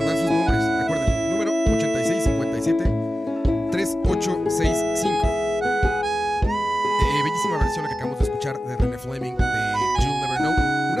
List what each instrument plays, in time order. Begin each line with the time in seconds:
Already playing: steel-string acoustic guitar A2 A3 C#4 E4, harmonica E5
0.29 steel-string acoustic guitar E4, harmonica G#5
0.48 steel-string acoustic guitar A2, harmonica F#5, kick
0.88 steel-string acoustic guitar C#4, harmonica E5
1.06 steel-string acoustic guitar A2 E4, kick
1.45 harmonica E5
1.66 steel-string acoustic guitar A2 A3, kick
2.05 steel-string acoustic guitar E4
2.25 steel-string acoustic guitar A2 C#4, kick
2.66 steel-string acoustic guitar E4
2.85 steel-string acoustic guitar A2, kick
3.27 steel-string acoustic guitar C#4
3.45 steel-string acoustic guitar A2 E4, kick
4.05 steel-string acoustic guitar E2 E3 G#3, kick
4.09 steel-string acoustic guitar B3 G#4
4.46 steel-string acoustic guitar G#4
4.64 steel-string acoustic guitar E2 B3, harmonica E5, kick
5.03 steel-string acoustic guitar G#4, harmonica G#5
5.23 steel-string acoustic guitar E2, harmonica E5, kick
5.61 steel-string acoustic guitar B3, harmonica F#5
5.83 steel-string acoustic guitar E2 G#4, kick
6.03 harmonica G#5
6.42 steel-string acoustic guitar E2 G#3, harmonica B5, kick
6.84 steel-string acoustic guitar G#4
7.02 steel-string acoustic guitar E2 B3, kick
7.44 steel-string acoustic guitar G#4
7.57 harmonica A5, kick
7.63 steel-string acoustic guitar E2
8.04 steel-string acoustic guitar B3
8.20 steel-string acoustic guitar E2 G#4, kick
8.80 steel-string acoustic guitar B2 B3, kick
9.21 steel-string acoustic guitar F#4
9.38 steel-string acoustic guitar B2 D#4, harmonica F#5, kick
9.76 harmonica B5
9.81 steel-string acoustic guitar F#4
9.96 steel-string acoustic guitar B2, harmonica G#5, kick
10.37 steel-string acoustic guitar D#4, harmonica F#5
10.57 steel-string acoustic guitar C#3, kick
10.96 harmonica F#5